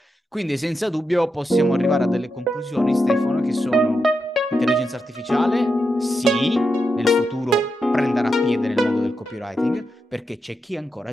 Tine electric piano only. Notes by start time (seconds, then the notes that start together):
1.50 F#3 A#3 C#4 F4
1.99 F#3 A#3 C#4 F4
2.77 G#3 B3 C#4 F4
3.71 A#3 B3 D#4 F#4
4.52 A#3 B3 D#4 F#4
5.29 A#3 B3 F#4 G#4
6.24 A#3 B3 F#4 G#4
6.56 A#3 C#4 F4 F#4
7.05 A#3 C#4 F4 F#4
7.82 B3 C#4 F4 G#4
8.77 B3 D#4 F#4 A#4
9.57 B3 D#4 F#4 A#4